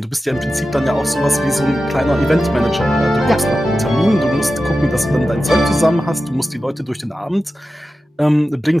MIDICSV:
0, 0, Header, 1, 13, 480
1, 0, Start_track
1, 0, Key_signature, -1, "minor"
1, 0, Tempo, 418410
1, 350, Time_signature, 3, 2, 24, 8
1, 4184, Tempo, 460829
1, 6104, Tempo, 446761
1, 9277, End_track
2, 0, Start_track
2, 0, Title_t, "Flute section"
2, 0, Program_c, 0, 73
2, 354, Note_on_c, 0, 93, 35
2, 802, Note_off_c, 0, 93, 0
2, 827, Note_on_c, 0, 93, 38
2, 1300, Note_off_c, 0, 93, 0
2, 1313, Note_on_c, 0, 93, 42
2, 1781, Note_off_c, 0, 93, 0
2, 1790, Note_on_c, 0, 82, 46
2, 2235, Note_off_c, 0, 82, 0
2, 2249, Note_on_c, 0, 82, 51
2, 3183, Note_off_c, 0, 82, 0
2, 3196, Note_on_c, 0, 93, 52
2, 3675, Note_on_c, 0, 82, 53
2, 3682, Note_off_c, 0, 93, 0
2, 4160, Note_off_c, 0, 82, 0
2, 4174, Note_on_c, 0, 82, 47
2, 4642, Note_off_c, 0, 82, 0
2, 4654, Note_on_c, 0, 93, 42
2, 5845, Note_off_c, 0, 93, 0
2, 6104, Note_on_c, 0, 81, 69
2, 6368, Note_off_c, 0, 81, 0
2, 9277, End_track
3, 0, Start_track
3, 0, Title_t, "Violin section"
3, 0, Program_c, 1, 48
3, 343, Note_on_c, 1, 77, 50
3, 796, Note_off_c, 1, 77, 0
3, 826, Note_on_c, 1, 81, 52
3, 1071, Note_on_c, 1, 82, 55
3, 1072, Note_off_c, 1, 81, 0
3, 1163, Note_off_c, 1, 82, 0
3, 1306, Note_on_c, 1, 81, 66
3, 1545, Note_off_c, 1, 81, 0
3, 1545, Note_on_c, 1, 79, 67
3, 2260, Note_off_c, 1, 79, 0
3, 2260, Note_on_c, 1, 74, 66
3, 2493, Note_on_c, 1, 76, 73
3, 2494, Note_off_c, 1, 74, 0
3, 2731, Note_on_c, 1, 77, 75
3, 2734, Note_off_c, 1, 76, 0
3, 2823, Note_off_c, 1, 77, 0
3, 2968, Note_on_c, 1, 79, 76
3, 3202, Note_off_c, 1, 79, 0
3, 3207, Note_on_c, 1, 81, 82
3, 3686, Note_on_c, 1, 84, 75
3, 3687, Note_off_c, 1, 81, 0
3, 3933, Note_off_c, 1, 84, 0
3, 3938, Note_on_c, 1, 86, 67
3, 4183, Note_on_c, 1, 81, 68
3, 4186, Note_off_c, 1, 86, 0
3, 4266, Note_off_c, 1, 81, 0
3, 4418, Note_on_c, 1, 85, 64
3, 4653, Note_off_c, 1, 85, 0
3, 4664, Note_on_c, 1, 86, 66
3, 5633, Note_off_c, 1, 86, 0
3, 6108, Note_on_c, 1, 86, 92
3, 6370, Note_off_c, 1, 86, 0
3, 9277, End_track
4, 0, Start_track
4, 0, Title_t, "Oboe"
4, 0, Program_c, 2, 68
4, 833, Note_on_c, 2, 74, 44
4, 1283, Note_off_c, 2, 74, 0
4, 1317, Note_on_c, 2, 72, 44
4, 1786, Note_on_c, 2, 70, 52
4, 1804, Note_off_c, 2, 72, 0
4, 2255, Note_off_c, 2, 70, 0
4, 2262, Note_on_c, 2, 70, 55
4, 2745, Note_on_c, 2, 74, 59
4, 2763, Note_off_c, 2, 70, 0
4, 3202, Note_off_c, 2, 74, 0
4, 3209, Note_on_c, 2, 77, 63
4, 3689, Note_on_c, 2, 79, 58
4, 3706, Note_off_c, 2, 77, 0
4, 4181, Note_off_c, 2, 79, 0
4, 4188, Note_on_c, 2, 76, 54
4, 4649, Note_off_c, 2, 76, 0
4, 4656, Note_on_c, 2, 74, 45
4, 5846, Note_off_c, 2, 74, 0
4, 6109, Note_on_c, 2, 69, 68
4, 6305, Note_off_c, 2, 69, 0
4, 9277, End_track
5, 0, Start_track
5, 0, Title_t, "Clarinet"
5, 0, Program_c, 3, 71
5, 350, Note_on_c, 3, 65, 43
5, 836, Note_on_c, 3, 69, 46
5, 853, Note_off_c, 3, 65, 0
5, 1072, Note_on_c, 3, 70, 49
5, 1089, Note_off_c, 3, 69, 0
5, 1315, Note_off_c, 3, 70, 0
5, 1327, Note_on_c, 3, 69, 48
5, 1540, Note_off_c, 3, 69, 0
5, 1547, Note_on_c, 3, 67, 61
5, 2246, Note_off_c, 3, 67, 0
5, 2259, Note_on_c, 3, 62, 59
5, 2367, Note_off_c, 3, 62, 0
5, 2493, Note_on_c, 3, 64, 58
5, 2601, Note_off_c, 3, 64, 0
5, 2735, Note_on_c, 3, 65, 61
5, 2842, Note_off_c, 3, 65, 0
5, 2964, Note_on_c, 3, 67, 67
5, 3072, Note_off_c, 3, 67, 0
5, 3201, Note_on_c, 3, 69, 72
5, 3664, Note_off_c, 3, 69, 0
5, 3671, Note_on_c, 3, 72, 71
5, 3922, Note_on_c, 3, 74, 59
5, 3939, Note_off_c, 3, 72, 0
5, 4178, Note_off_c, 3, 74, 0
5, 4183, Note_on_c, 3, 69, 56
5, 4414, Note_on_c, 3, 73, 56
5, 4429, Note_off_c, 3, 69, 0
5, 4648, Note_on_c, 3, 74, 57
5, 4664, Note_off_c, 3, 73, 0
5, 5625, Note_off_c, 3, 74, 0
5, 6109, Note_on_c, 3, 74, 75
5, 6305, Note_off_c, 3, 74, 0
5, 9277, End_track
6, 0, Start_track
6, 0, Title_t, "Violin section"
6, 0, Program_c, 4, 48
6, 345, Note_on_c, 4, 65, 42
6, 797, Note_off_c, 4, 65, 0
6, 827, Note_on_c, 4, 69, 49
6, 1071, Note_on_c, 4, 70, 47
6, 1073, Note_off_c, 4, 69, 0
6, 1163, Note_off_c, 4, 70, 0
6, 1308, Note_on_c, 4, 69, 53
6, 1399, Note_off_c, 4, 69, 0
6, 1549, Note_on_c, 4, 67, 54
6, 2247, Note_off_c, 4, 67, 0
6, 2270, Note_on_c, 4, 62, 60
6, 2496, Note_on_c, 4, 64, 62
6, 2504, Note_off_c, 4, 62, 0
6, 2735, Note_off_c, 4, 64, 0
6, 2741, Note_on_c, 4, 65, 63
6, 2971, Note_on_c, 4, 67, 59
6, 2975, Note_off_c, 4, 65, 0
6, 3199, Note_on_c, 4, 69, 68
6, 3208, Note_off_c, 4, 67, 0
6, 3674, Note_off_c, 4, 69, 0
6, 3687, Note_on_c, 4, 72, 73
6, 3933, Note_on_c, 4, 74, 62
6, 3934, Note_off_c, 4, 72, 0
6, 4176, Note_on_c, 4, 69, 59
6, 4184, Note_off_c, 4, 74, 0
6, 4408, Note_off_c, 4, 69, 0
6, 4408, Note_on_c, 4, 73, 56
6, 4647, Note_off_c, 4, 73, 0
6, 4651, Note_on_c, 4, 74, 49
6, 5626, Note_off_c, 4, 74, 0
6, 6104, Note_on_c, 4, 74, 71
6, 6368, Note_off_c, 4, 74, 0
6, 9277, End_track
7, 0, Start_track
7, 0, Title_t, "Harp"
7, 0, Program_c, 5, 46
7, 345, Note_on_c, 5, 50, 37
7, 595, Note_on_c, 5, 57, 29
7, 837, Note_on_c, 5, 69, 33
7, 1070, Note_on_c, 5, 62, 35
7, 1314, Note_on_c, 5, 74, 38
7, 1542, Note_off_c, 5, 69, 0
7, 1555, Note_on_c, 5, 69, 38
7, 1775, Note_off_c, 5, 50, 0
7, 1789, Note_on_c, 5, 50, 50
7, 1811, Note_off_c, 5, 69, 0
7, 1812, Note_off_c, 5, 57, 0
7, 2026, Note_on_c, 5, 55, 40
7, 2262, Note_on_c, 5, 70, 42
7, 2497, Note_on_c, 5, 67, 45
7, 2726, Note_off_c, 5, 74, 0
7, 2739, Note_on_c, 5, 74, 50
7, 2958, Note_off_c, 5, 67, 0
7, 2972, Note_on_c, 5, 67, 43
7, 3196, Note_off_c, 5, 50, 0
7, 3210, Note_on_c, 5, 50, 58
7, 3227, Note_off_c, 5, 55, 0
7, 3227, Note_off_c, 5, 70, 0
7, 3228, Note_off_c, 5, 67, 0
7, 3429, Note_off_c, 5, 62, 0
7, 3439, Note_on_c, 5, 62, 41
7, 3451, Note_on_c, 5, 69, 46
7, 3685, Note_on_c, 5, 43, 51
7, 3708, Note_off_c, 5, 50, 0
7, 3708, Note_off_c, 5, 69, 0
7, 3913, Note_off_c, 5, 62, 0
7, 3927, Note_on_c, 5, 62, 38
7, 3931, Note_on_c, 5, 70, 41
7, 4175, Note_on_c, 5, 45, 49
7, 4199, Note_off_c, 5, 62, 0
7, 4201, Note_off_c, 5, 43, 0
7, 4204, Note_off_c, 5, 74, 0
7, 4404, Note_off_c, 5, 70, 0
7, 4412, Note_on_c, 5, 61, 33
7, 4417, Note_on_c, 5, 70, 37
7, 4657, Note_on_c, 5, 50, 43
7, 4672, Note_off_c, 5, 45, 0
7, 4674, Note_off_c, 5, 61, 0
7, 4676, Note_off_c, 5, 70, 0
7, 4900, Note_on_c, 5, 53, 34
7, 5143, Note_on_c, 5, 69, 33
7, 5389, Note_on_c, 5, 65, 35
7, 5627, Note_on_c, 5, 74, 38
7, 5860, Note_off_c, 5, 65, 0
7, 5872, Note_on_c, 5, 65, 36
7, 6042, Note_off_c, 5, 50, 0
7, 6046, Note_on_c, 5, 50, 60
7, 6072, Note_off_c, 5, 53, 0
7, 6076, Note_on_c, 5, 53, 66
7, 6094, Note_off_c, 5, 74, 0
7, 6095, Note_off_c, 5, 69, 0
7, 6108, Note_on_c, 5, 62, 70
7, 6138, Note_on_c, 5, 69, 64
7, 6169, Note_on_c, 5, 74, 64
7, 6369, Note_off_c, 5, 50, 0
7, 6369, Note_off_c, 5, 53, 0
7, 6369, Note_off_c, 5, 74, 0
7, 6370, Note_off_c, 5, 62, 0
7, 6370, Note_off_c, 5, 69, 0
7, 7555, Note_off_c, 5, 65, 0
7, 9277, End_track
8, 0, Start_track
8, 0, Title_t, "Viola section"
8, 0, Program_c, 6, 48
8, 353, Note_on_c, 6, 53, 33
8, 354, Note_on_c, 6, 62, 35
8, 465, Note_off_c, 6, 53, 0
8, 465, Note_off_c, 6, 62, 0
8, 473, Note_on_c, 6, 57, 28
8, 473, Note_on_c, 6, 65, 27
8, 587, Note_on_c, 6, 62, 30
8, 589, Note_on_c, 6, 53, 33
8, 593, Note_off_c, 6, 65, 0
8, 594, Note_off_c, 6, 57, 0
8, 710, Note_off_c, 6, 62, 0
8, 711, Note_off_c, 6, 53, 0
8, 711, Note_on_c, 6, 57, 32
8, 711, Note_on_c, 6, 65, 32
8, 833, Note_off_c, 6, 57, 0
8, 833, Note_off_c, 6, 65, 0
8, 837, Note_on_c, 6, 62, 31
8, 839, Note_on_c, 6, 53, 35
8, 948, Note_off_c, 6, 62, 0
8, 949, Note_off_c, 6, 53, 0
8, 957, Note_on_c, 6, 57, 33
8, 957, Note_on_c, 6, 65, 33
8, 1077, Note_off_c, 6, 57, 0
8, 1077, Note_off_c, 6, 65, 0
8, 1077, Note_on_c, 6, 62, 33
8, 1078, Note_on_c, 6, 53, 33
8, 1197, Note_off_c, 6, 62, 0
8, 1198, Note_off_c, 6, 53, 0
8, 1198, Note_on_c, 6, 65, 31
8, 1201, Note_on_c, 6, 57, 34
8, 1314, Note_on_c, 6, 53, 37
8, 1318, Note_off_c, 6, 65, 0
8, 1318, Note_on_c, 6, 62, 36
8, 1319, Note_off_c, 6, 57, 0
8, 1427, Note_off_c, 6, 53, 0
8, 1429, Note_off_c, 6, 62, 0
8, 1434, Note_on_c, 6, 65, 35
8, 1435, Note_on_c, 6, 57, 34
8, 1554, Note_off_c, 6, 65, 0
8, 1555, Note_off_c, 6, 57, 0
8, 1556, Note_on_c, 6, 62, 36
8, 1557, Note_on_c, 6, 53, 35
8, 1674, Note_off_c, 6, 62, 0
8, 1674, Note_on_c, 6, 57, 39
8, 1674, Note_on_c, 6, 65, 39
8, 1675, Note_off_c, 6, 53, 0
8, 1792, Note_off_c, 6, 57, 0
8, 1793, Note_off_c, 6, 65, 0
8, 1793, Note_on_c, 6, 62, 43
8, 1796, Note_on_c, 6, 55, 44
8, 1903, Note_off_c, 6, 62, 0
8, 1904, Note_off_c, 6, 55, 0
8, 1913, Note_on_c, 6, 58, 36
8, 1913, Note_on_c, 6, 67, 36
8, 2030, Note_off_c, 6, 58, 0
8, 2030, Note_off_c, 6, 67, 0
8, 2036, Note_on_c, 6, 55, 43
8, 2036, Note_on_c, 6, 62, 43
8, 2150, Note_off_c, 6, 62, 0
8, 2151, Note_off_c, 6, 55, 0
8, 2158, Note_on_c, 6, 67, 45
8, 2159, Note_on_c, 6, 58, 44
8, 2271, Note_off_c, 6, 58, 0
8, 2271, Note_off_c, 6, 67, 0
8, 2274, Note_on_c, 6, 62, 43
8, 2276, Note_on_c, 6, 55, 43
8, 2380, Note_off_c, 6, 62, 0
8, 2381, Note_off_c, 6, 55, 0
8, 2394, Note_on_c, 6, 67, 45
8, 2397, Note_on_c, 6, 58, 47
8, 2507, Note_off_c, 6, 67, 0
8, 2508, Note_off_c, 6, 58, 0
8, 2516, Note_on_c, 6, 62, 44
8, 2517, Note_on_c, 6, 55, 43
8, 2625, Note_on_c, 6, 67, 44
8, 2627, Note_off_c, 6, 62, 0
8, 2628, Note_off_c, 6, 55, 0
8, 2630, Note_on_c, 6, 58, 44
8, 2741, Note_off_c, 6, 67, 0
8, 2743, Note_off_c, 6, 58, 0
8, 2743, Note_on_c, 6, 62, 46
8, 2745, Note_on_c, 6, 55, 45
8, 2850, Note_off_c, 6, 62, 0
8, 2852, Note_off_c, 6, 55, 0
8, 2860, Note_on_c, 6, 67, 45
8, 2863, Note_on_c, 6, 58, 44
8, 2976, Note_off_c, 6, 67, 0
8, 2976, Note_on_c, 6, 55, 45
8, 2976, Note_on_c, 6, 62, 43
8, 2977, Note_off_c, 6, 58, 0
8, 3093, Note_off_c, 6, 55, 0
8, 3093, Note_off_c, 6, 62, 0
8, 3098, Note_on_c, 6, 58, 45
8, 3100, Note_on_c, 6, 67, 44
8, 3213, Note_off_c, 6, 58, 0
8, 3214, Note_off_c, 6, 67, 0
8, 3214, Note_on_c, 6, 53, 50
8, 3214, Note_on_c, 6, 65, 53
8, 3322, Note_off_c, 6, 53, 0
8, 3322, Note_off_c, 6, 65, 0
8, 3334, Note_on_c, 6, 62, 43
8, 3335, Note_on_c, 6, 57, 42
8, 3447, Note_on_c, 6, 65, 49
8, 3449, Note_on_c, 6, 53, 47
8, 3450, Note_off_c, 6, 62, 0
8, 3451, Note_off_c, 6, 57, 0
8, 3567, Note_off_c, 6, 65, 0
8, 3568, Note_off_c, 6, 53, 0
8, 3572, Note_on_c, 6, 57, 45
8, 3573, Note_on_c, 6, 62, 45
8, 3691, Note_off_c, 6, 57, 0
8, 3691, Note_on_c, 6, 55, 44
8, 3692, Note_off_c, 6, 62, 0
8, 3695, Note_on_c, 6, 65, 45
8, 3804, Note_off_c, 6, 55, 0
8, 3806, Note_off_c, 6, 65, 0
8, 3815, Note_on_c, 6, 58, 44
8, 3816, Note_on_c, 6, 67, 43
8, 3935, Note_on_c, 6, 55, 45
8, 3936, Note_off_c, 6, 58, 0
8, 3936, Note_on_c, 6, 65, 44
8, 3937, Note_off_c, 6, 67, 0
8, 4057, Note_on_c, 6, 67, 40
8, 4059, Note_off_c, 6, 55, 0
8, 4060, Note_off_c, 6, 65, 0
8, 4060, Note_on_c, 6, 58, 39
8, 4176, Note_off_c, 6, 67, 0
8, 4185, Note_off_c, 6, 58, 0
8, 4188, Note_on_c, 6, 57, 40
8, 4189, Note_on_c, 6, 67, 41
8, 4294, Note_off_c, 6, 57, 0
8, 4294, Note_off_c, 6, 67, 0
8, 4301, Note_on_c, 6, 58, 39
8, 4303, Note_on_c, 6, 69, 39
8, 4417, Note_off_c, 6, 58, 0
8, 4418, Note_off_c, 6, 69, 0
8, 4418, Note_on_c, 6, 57, 36
8, 4419, Note_on_c, 6, 67, 35
8, 4536, Note_off_c, 6, 57, 0
8, 4537, Note_off_c, 6, 67, 0
8, 4540, Note_on_c, 6, 69, 38
8, 4541, Note_on_c, 6, 58, 35
8, 4656, Note_on_c, 6, 53, 41
8, 4659, Note_off_c, 6, 58, 0
8, 4659, Note_off_c, 6, 69, 0
8, 4659, Note_on_c, 6, 65, 38
8, 4770, Note_off_c, 6, 53, 0
8, 4772, Note_off_c, 6, 65, 0
8, 4784, Note_on_c, 6, 62, 32
8, 4786, Note_on_c, 6, 57, 32
8, 4904, Note_off_c, 6, 62, 0
8, 4905, Note_off_c, 6, 57, 0
8, 4907, Note_on_c, 6, 53, 38
8, 4907, Note_on_c, 6, 65, 37
8, 5027, Note_off_c, 6, 53, 0
8, 5027, Note_off_c, 6, 65, 0
8, 5027, Note_on_c, 6, 57, 36
8, 5027, Note_on_c, 6, 62, 37
8, 5146, Note_on_c, 6, 53, 34
8, 5146, Note_on_c, 6, 65, 36
8, 5148, Note_off_c, 6, 57, 0
8, 5148, Note_off_c, 6, 62, 0
8, 5259, Note_off_c, 6, 53, 0
8, 5259, Note_off_c, 6, 65, 0
8, 5265, Note_on_c, 6, 62, 37
8, 5267, Note_on_c, 6, 57, 35
8, 5384, Note_on_c, 6, 53, 34
8, 5384, Note_on_c, 6, 65, 34
8, 5387, Note_off_c, 6, 62, 0
8, 5388, Note_off_c, 6, 57, 0
8, 5506, Note_off_c, 6, 53, 0
8, 5507, Note_off_c, 6, 65, 0
8, 5508, Note_on_c, 6, 57, 35
8, 5509, Note_on_c, 6, 62, 34
8, 5626, Note_on_c, 6, 53, 37
8, 5628, Note_on_c, 6, 65, 36
8, 5629, Note_off_c, 6, 57, 0
8, 5629, Note_off_c, 6, 62, 0
8, 5739, Note_off_c, 6, 53, 0
8, 5740, Note_off_c, 6, 65, 0
8, 5748, Note_on_c, 6, 62, 35
8, 5749, Note_on_c, 6, 57, 36
8, 5867, Note_on_c, 6, 65, 37
8, 5869, Note_on_c, 6, 53, 36
8, 5870, Note_off_c, 6, 57, 0
8, 5870, Note_off_c, 6, 62, 0
8, 5986, Note_on_c, 6, 57, 37
8, 5987, Note_on_c, 6, 62, 37
8, 5988, Note_off_c, 6, 65, 0
8, 5990, Note_off_c, 6, 53, 0
8, 6090, Note_off_c, 6, 57, 0
8, 6100, Note_on_c, 6, 65, 70
8, 6102, Note_on_c, 6, 57, 70
8, 6105, Note_off_c, 6, 62, 0
8, 6366, Note_off_c, 6, 65, 0
8, 6367, Note_off_c, 6, 57, 0
8, 9277, End_track
9, 0, Start_track
9, 0, Title_t, "French horn section"
9, 0, Program_c, 7, 60
9, 343, Note_on_c, 7, 62, 39
9, 344, Note_on_c, 7, 57, 37
9, 1743, Note_off_c, 7, 57, 0
9, 1788, Note_on_c, 7, 58, 49
9, 3160, Note_off_c, 7, 62, 0
9, 3179, Note_off_c, 7, 58, 0
9, 3199, Note_on_c, 7, 57, 52
9, 3201, Note_on_c, 7, 65, 55
9, 3674, Note_off_c, 7, 57, 0
9, 3687, Note_on_c, 7, 58, 53
9, 4160, Note_off_c, 7, 65, 0
9, 4183, Note_on_c, 7, 67, 45
9, 4643, Note_on_c, 7, 57, 39
9, 4649, Note_on_c, 7, 65, 44
9, 4656, Note_off_c, 7, 58, 0
9, 4656, Note_off_c, 7, 67, 0
9, 5840, Note_off_c, 7, 57, 0
9, 5842, Note_off_c, 7, 65, 0
9, 6118, Note_on_c, 7, 65, 69
9, 6123, Note_on_c, 7, 57, 69
9, 6311, Note_off_c, 7, 65, 0
9, 6314, Note_off_c, 7, 57, 0
9, 9277, End_track
10, 0, Start_track
10, 0, Title_t, "Cello section"
10, 0, Program_c, 8, 48
10, 351, Note_on_c, 8, 53, 41
10, 800, Note_off_c, 8, 53, 0
10, 834, Note_on_c, 8, 57, 43
10, 1076, Note_off_c, 8, 57, 0
10, 1078, Note_on_c, 8, 58, 45
10, 1318, Note_off_c, 8, 58, 0
10, 1320, Note_on_c, 8, 57, 45
10, 1412, Note_off_c, 8, 57, 0
10, 1559, Note_on_c, 8, 55, 50
10, 2252, Note_off_c, 8, 55, 0
10, 2266, Note_on_c, 8, 50, 59
10, 2497, Note_off_c, 8, 50, 0
10, 2503, Note_on_c, 8, 52, 60
10, 2738, Note_on_c, 8, 53, 61
10, 2739, Note_off_c, 8, 52, 0
10, 2830, Note_off_c, 8, 53, 0
10, 2971, Note_on_c, 8, 55, 59
10, 3063, Note_off_c, 8, 55, 0
10, 3203, Note_on_c, 8, 57, 63
10, 3676, Note_off_c, 8, 57, 0
10, 3684, Note_on_c, 8, 60, 65
10, 3927, Note_off_c, 8, 60, 0
10, 3932, Note_on_c, 8, 62, 50
10, 4023, Note_off_c, 8, 62, 0
10, 4176, Note_on_c, 8, 57, 57
10, 4408, Note_off_c, 8, 57, 0
10, 4414, Note_on_c, 8, 61, 52
10, 4655, Note_off_c, 8, 61, 0
10, 4656, Note_on_c, 8, 62, 52
10, 5609, Note_off_c, 8, 62, 0
10, 6106, Note_on_c, 8, 62, 70
10, 6369, Note_off_c, 8, 62, 0
10, 9277, End_track
11, 0, Start_track
11, 0, Title_t, "Bassoon"
11, 0, Program_c, 10, 70
11, 350, Note_on_c, 10, 50, 35
11, 800, Note_off_c, 10, 50, 0
11, 831, Note_on_c, 10, 50, 40
11, 1306, Note_off_c, 10, 50, 0
11, 1317, Note_on_c, 10, 50, 45
11, 1782, Note_off_c, 10, 50, 0
11, 1789, Note_on_c, 10, 50, 47
11, 2254, Note_off_c, 10, 50, 0
11, 2261, Note_on_c, 10, 50, 57
11, 3206, Note_on_c, 10, 53, 56
11, 3223, Note_off_c, 10, 50, 0
11, 3677, Note_off_c, 10, 53, 0
11, 3684, Note_on_c, 10, 53, 54
11, 4177, Note_on_c, 10, 55, 54
11, 4193, Note_off_c, 10, 53, 0
11, 4653, Note_on_c, 10, 53, 45
11, 4669, Note_off_c, 10, 55, 0
11, 5097, Note_off_c, 10, 53, 0
11, 5149, Note_on_c, 10, 53, 47
11, 5596, Note_off_c, 10, 53, 0
11, 5629, Note_on_c, 10, 57, 58
11, 5866, Note_off_c, 10, 57, 0
11, 5871, Note_on_c, 10, 58, 53
11, 5977, Note_off_c, 10, 58, 0
11, 6109, Note_on_c, 10, 53, 71
11, 6305, Note_off_c, 10, 53, 0
11, 9277, End_track
12, 0, Start_track
12, 0, Title_t, "Timpani"
12, 0, Program_c, 11, 47
12, 3205, Note_on_c, 11, 50, 60
12, 3653, Note_off_c, 11, 50, 0
12, 4651, Note_on_c, 11, 50, 25
12, 4730, Note_off_c, 11, 50, 0
12, 4743, Note_on_c, 11, 50, 28
12, 4820, Note_off_c, 11, 50, 0
12, 4833, Note_on_c, 11, 50, 32
12, 4901, Note_off_c, 11, 50, 0
12, 4913, Note_on_c, 11, 50, 34
12, 4997, Note_off_c, 11, 50, 0
12, 5009, Note_on_c, 11, 50, 35
12, 5080, Note_off_c, 11, 50, 0
12, 5093, Note_on_c, 11, 50, 37
12, 5168, Note_off_c, 11, 50, 0
12, 5180, Note_on_c, 11, 50, 39
12, 5257, Note_off_c, 11, 50, 0
12, 5270, Note_on_c, 11, 50, 46
12, 5344, Note_off_c, 11, 50, 0
12, 5357, Note_on_c, 11, 50, 51
12, 5426, Note_off_c, 11, 50, 0
12, 5438, Note_on_c, 11, 50, 52
12, 5513, Note_off_c, 11, 50, 0
12, 5526, Note_on_c, 11, 50, 54
12, 5600, Note_off_c, 11, 50, 0
12, 5612, Note_on_c, 11, 50, 65
12, 5689, Note_off_c, 11, 50, 0
12, 5699, Note_on_c, 11, 50, 66
12, 5776, Note_off_c, 11, 50, 0
12, 5787, Note_on_c, 11, 50, 71
12, 5862, Note_off_c, 11, 50, 0
12, 5874, Note_on_c, 11, 50, 71
12, 5948, Note_off_c, 11, 50, 0
12, 5961, Note_on_c, 11, 50, 84
12, 6033, Note_off_c, 11, 50, 0
12, 6120, Note_on_c, 11, 50, 84
12, 6333, Note_off_c, 11, 50, 0
12, 9277, End_track
13, 0, Start_track
13, 0, Title_t, "Double bass section"
13, 0, Program_c, 12, 48
13, 351, Note_on_c, 12, 38, 43
13, 777, Note_off_c, 12, 38, 0
13, 834, Note_on_c, 12, 38, 43
13, 1261, Note_off_c, 12, 38, 0
13, 1318, Note_on_c, 12, 38, 43
13, 1737, Note_off_c, 12, 38, 0
13, 1795, Note_on_c, 12, 38, 53
13, 2211, Note_off_c, 12, 38, 0
13, 2267, Note_on_c, 12, 38, 55
13, 2683, Note_off_c, 12, 38, 0
13, 2738, Note_on_c, 12, 38, 55
13, 3154, Note_off_c, 12, 38, 0
13, 3207, Note_on_c, 12, 38, 64
13, 3630, Note_off_c, 12, 38, 0
13, 3685, Note_on_c, 12, 31, 62
13, 4123, Note_off_c, 12, 31, 0
13, 4179, Note_on_c, 12, 33, 47
13, 4597, Note_off_c, 12, 33, 0
13, 4647, Note_on_c, 12, 38, 45
13, 5085, Note_off_c, 12, 38, 0
13, 5142, Note_on_c, 12, 38, 45
13, 5570, Note_off_c, 12, 38, 0
13, 5624, Note_on_c, 12, 38, 45
13, 6049, Note_off_c, 12, 38, 0
13, 6110, Note_on_c, 12, 38, 77
13, 6371, Note_off_c, 12, 38, 0
13, 9277, End_track
0, 0, End_of_file